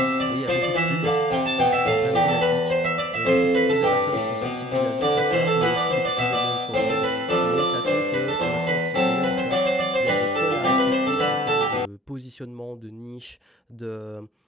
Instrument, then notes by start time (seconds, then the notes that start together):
harpsichord
Already playing: C3 E5
0.20 D5
0.48 F3 C5
0.62 D5
0.75 E3 E5
1.04 D3 F5
1.30 C3 G5
1.46 A5
1.58 B2 G5
1.73 E5
1.85 A2 F5
2.14 E2 G4
2.29 A4
2.41 B4
2.70 C5
2.84 E5
2.98 D5
3.14 E5
3.25 F2 C5
3.55 B4
3.70 A4
3.83 G2 G4
4.13 A2
4.42 B2
4.72 C3
5.01 D3 D5
5.17 B4
5.31 E3 C5
5.47 A4
5.61 E3 B3 B4
5.76 D5
5.91 C5
6.05 D5
6.17 B2 E5
6.33 D5
6.74 A2 C4 C5
6.90 A4
7.03 B4
7.29 F2 D4 A4
7.58 D5
7.85 G2 C5
8.14 B4
8.28 A4
8.40 E2 C5
8.67 B4
8.94 F#2 C4 A4
9.23 B4
9.38 C5
9.51 F#3 D5
9.65 C5
9.79 D5
9.94 C5
10.07 G2 G3 B4
10.36 A4
10.51 F4
10.64 C3 G3 G4
10.78 B4
10.92 C5
11.07 A4
11.19 D3 B4
11.47 A4
11.61 G4
11.73 B2